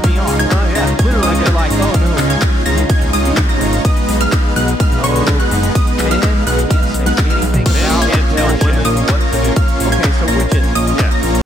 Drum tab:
CC |----------------|----------------|----------------|----------------|
RD |x---x---x---x---|x---x---x---x---|x---x---x---x---|x---x---x---x---|
HH |xxoxx-oxxxoxxxox|xxoxx-oxxxoxxxox|xxoxx-oxxxoxxxox|xxoxx-oxxxoxxxox|
CP |----x-------x---|--x-x-------x---|----x-------x---|--x-x-------x---|
T1 |----------------|----------------|----------------|------------oo--|
T2 |----------------|----------------|----------------|---------------o|
BD |o---o---o---o---|o---o---o---o---|o---o---o---o---|o---o---o---o---|

CC |x---------------|----------------|
RD |x---x---x---x---|x---x---x---x---|
HH |xxoxx-oxxxoxxxox|xxoxx-oxxxoxxxox|
CP |----x-------x---|----x-------x---|
T1 |----------------|----------------|
T2 |----------------|----------------|
BD |o---o---o---o---|o---o---o---o---|